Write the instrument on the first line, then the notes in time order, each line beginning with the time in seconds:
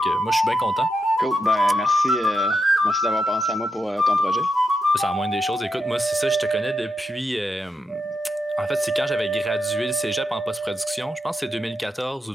flute
0.01 B5
0.27 A5
0.52 B5
0.78 A5
0.91 G5
1.04 A5
1.18 B5
1.31 C#6
1.45 D6
1.57 B5
1.72 C#6
1.83 D6
2.09 E6
2.24 D6
2.36 E6
2.51 F#6
2.63 G6
2.77 D6
2.90 E6
3.98 D6
4.26 C#6
4.55 B5
4.69 C#6
4.83 D6
5.00 G5
5.14 F#5
5.63 E5
5.80 D5
7.89 D5